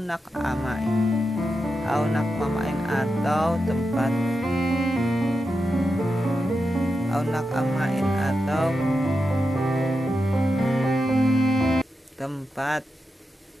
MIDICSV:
0, 0, Header, 1, 4, 480
1, 0, Start_track
1, 0, Key_signature, -1, "minor"
1, 0, Tempo, 511509
1, 328, Time_signature, 7, 2, 24, 8
1, 11088, End_track
2, 0, Start_track
2, 0, Title_t, "Grand piano"
2, 0, Program_c, 0, 0
2, 334, Note_on_c, 0, 62, 57
2, 747, Note_off_c, 0, 62, 0
2, 810, Note_on_c, 0, 65, 57
2, 1017, Note_off_c, 0, 65, 0
2, 1052, Note_on_c, 0, 62, 47
2, 1259, Note_off_c, 0, 62, 0
2, 1289, Note_on_c, 0, 64, 54
2, 1497, Note_off_c, 0, 64, 0
2, 1534, Note_on_c, 0, 62, 46
2, 1741, Note_off_c, 0, 62, 0
2, 1771, Note_on_c, 0, 65, 55
2, 1979, Note_off_c, 0, 65, 0
2, 2013, Note_on_c, 0, 62, 44
2, 2220, Note_off_c, 0, 62, 0
2, 2252, Note_on_c, 0, 69, 55
2, 2460, Note_off_c, 0, 69, 0
2, 2491, Note_on_c, 0, 62, 50
2, 2700, Note_off_c, 0, 62, 0
2, 2729, Note_on_c, 0, 69, 51
2, 2938, Note_off_c, 0, 69, 0
2, 2967, Note_on_c, 0, 62, 51
2, 3386, Note_off_c, 0, 62, 0
2, 3443, Note_on_c, 0, 69, 52
2, 3656, Note_off_c, 0, 69, 0
2, 3688, Note_on_c, 0, 61, 59
2, 4107, Note_off_c, 0, 61, 0
2, 4167, Note_on_c, 0, 65, 54
2, 4379, Note_off_c, 0, 65, 0
2, 4414, Note_on_c, 0, 61, 49
2, 4623, Note_off_c, 0, 61, 0
2, 4647, Note_on_c, 0, 65, 51
2, 4859, Note_off_c, 0, 65, 0
2, 4890, Note_on_c, 0, 61, 48
2, 5101, Note_off_c, 0, 61, 0
2, 5131, Note_on_c, 0, 65, 53
2, 5342, Note_off_c, 0, 65, 0
2, 5377, Note_on_c, 0, 61, 50
2, 5585, Note_off_c, 0, 61, 0
2, 5613, Note_on_c, 0, 69, 49
2, 5823, Note_off_c, 0, 69, 0
2, 5860, Note_on_c, 0, 61, 56
2, 6068, Note_off_c, 0, 61, 0
2, 6097, Note_on_c, 0, 70, 55
2, 6305, Note_off_c, 0, 70, 0
2, 6333, Note_on_c, 0, 61, 54
2, 6751, Note_off_c, 0, 61, 0
2, 6819, Note_on_c, 0, 69, 58
2, 7027, Note_off_c, 0, 69, 0
2, 7057, Note_on_c, 0, 60, 62
2, 7472, Note_off_c, 0, 60, 0
2, 7528, Note_on_c, 0, 67, 59
2, 7740, Note_off_c, 0, 67, 0
2, 7770, Note_on_c, 0, 62, 50
2, 7981, Note_off_c, 0, 62, 0
2, 8007, Note_on_c, 0, 64, 57
2, 8220, Note_off_c, 0, 64, 0
2, 8248, Note_on_c, 0, 60, 54
2, 8460, Note_off_c, 0, 60, 0
2, 8493, Note_on_c, 0, 64, 57
2, 8702, Note_off_c, 0, 64, 0
2, 8729, Note_on_c, 0, 60, 50
2, 8940, Note_off_c, 0, 60, 0
2, 8968, Note_on_c, 0, 67, 58
2, 9179, Note_off_c, 0, 67, 0
2, 9212, Note_on_c, 0, 60, 53
2, 9421, Note_off_c, 0, 60, 0
2, 9453, Note_on_c, 0, 67, 55
2, 9660, Note_off_c, 0, 67, 0
2, 9694, Note_on_c, 0, 60, 61
2, 10107, Note_off_c, 0, 60, 0
2, 10170, Note_on_c, 0, 67, 59
2, 10378, Note_off_c, 0, 67, 0
2, 10407, Note_on_c, 0, 60, 64
2, 10822, Note_off_c, 0, 60, 0
2, 10892, Note_on_c, 0, 64, 65
2, 11088, Note_off_c, 0, 64, 0
2, 11088, End_track
3, 0, Start_track
3, 0, Title_t, "Cello"
3, 0, Program_c, 1, 42
3, 330, Note_on_c, 1, 57, 63
3, 1291, Note_on_c, 1, 53, 54
3, 1305, Note_off_c, 1, 57, 0
3, 1545, Note_on_c, 1, 52, 62
3, 1559, Note_off_c, 1, 53, 0
3, 2263, Note_on_c, 1, 53, 61
3, 2277, Note_off_c, 1, 52, 0
3, 2746, Note_on_c, 1, 55, 61
3, 2760, Note_off_c, 1, 53, 0
3, 3232, Note_on_c, 1, 57, 67
3, 3246, Note_off_c, 1, 55, 0
3, 3689, Note_on_c, 1, 58, 74
3, 3703, Note_off_c, 1, 57, 0
3, 4157, Note_on_c, 1, 60, 74
3, 4171, Note_off_c, 1, 58, 0
3, 4656, Note_on_c, 1, 58, 65
3, 4670, Note_off_c, 1, 60, 0
3, 5138, Note_off_c, 1, 58, 0
3, 5149, Note_on_c, 1, 55, 65
3, 5622, Note_on_c, 1, 53, 61
3, 5636, Note_off_c, 1, 55, 0
3, 6111, Note_on_c, 1, 58, 59
3, 6125, Note_off_c, 1, 53, 0
3, 6826, Note_off_c, 1, 58, 0
3, 7082, Note_on_c, 1, 55, 66
3, 8034, Note_on_c, 1, 52, 60
3, 8048, Note_off_c, 1, 55, 0
3, 8259, Note_on_c, 1, 50, 66
3, 8273, Note_off_c, 1, 52, 0
3, 8983, Note_on_c, 1, 52, 62
3, 8997, Note_off_c, 1, 50, 0
3, 9454, Note_on_c, 1, 55, 72
3, 9468, Note_off_c, 1, 52, 0
3, 9931, Note_on_c, 1, 58, 77
3, 9945, Note_off_c, 1, 55, 0
3, 10164, Note_on_c, 1, 60, 80
3, 10178, Note_off_c, 1, 58, 0
3, 11088, Note_off_c, 1, 60, 0
3, 11088, End_track
4, 0, Start_track
4, 0, Title_t, "Cello"
4, 0, Program_c, 2, 42
4, 326, Note_on_c, 2, 38, 62
4, 753, Note_off_c, 2, 38, 0
4, 811, Note_on_c, 2, 45, 60
4, 1024, Note_off_c, 2, 45, 0
4, 1294, Note_on_c, 2, 38, 57
4, 1718, Note_off_c, 2, 38, 0
4, 1778, Note_on_c, 2, 45, 65
4, 2201, Note_off_c, 2, 45, 0
4, 2249, Note_on_c, 2, 38, 60
4, 2677, Note_off_c, 2, 38, 0
4, 2726, Note_on_c, 2, 45, 58
4, 3155, Note_off_c, 2, 45, 0
4, 3202, Note_on_c, 2, 41, 64
4, 3634, Note_off_c, 2, 41, 0
4, 3687, Note_on_c, 2, 46, 60
4, 4117, Note_off_c, 2, 46, 0
4, 4169, Note_on_c, 2, 41, 59
4, 4385, Note_off_c, 2, 41, 0
4, 4640, Note_on_c, 2, 46, 61
4, 5074, Note_off_c, 2, 46, 0
4, 5129, Note_on_c, 2, 41, 66
4, 5559, Note_off_c, 2, 41, 0
4, 5614, Note_on_c, 2, 46, 67
4, 6042, Note_off_c, 2, 46, 0
4, 6098, Note_on_c, 2, 41, 57
4, 6525, Note_off_c, 2, 41, 0
4, 6575, Note_on_c, 2, 46, 62
4, 7002, Note_off_c, 2, 46, 0
4, 7051, Note_on_c, 2, 48, 66
4, 7480, Note_off_c, 2, 48, 0
4, 7532, Note_on_c, 2, 43, 60
4, 7748, Note_off_c, 2, 43, 0
4, 8013, Note_on_c, 2, 48, 64
4, 8440, Note_off_c, 2, 48, 0
4, 8488, Note_on_c, 2, 43, 69
4, 8917, Note_off_c, 2, 43, 0
4, 8965, Note_on_c, 2, 48, 70
4, 9395, Note_off_c, 2, 48, 0
4, 9451, Note_on_c, 2, 43, 65
4, 9877, Note_off_c, 2, 43, 0
4, 9927, Note_on_c, 2, 48, 72
4, 10353, Note_off_c, 2, 48, 0
4, 10411, Note_on_c, 2, 45, 67
4, 10835, Note_off_c, 2, 45, 0
4, 10896, Note_on_c, 2, 40, 63
4, 11088, Note_off_c, 2, 40, 0
4, 11088, End_track
0, 0, End_of_file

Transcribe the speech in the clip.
nak amain. Au nak mamain atau tempat aunak amain atau tempat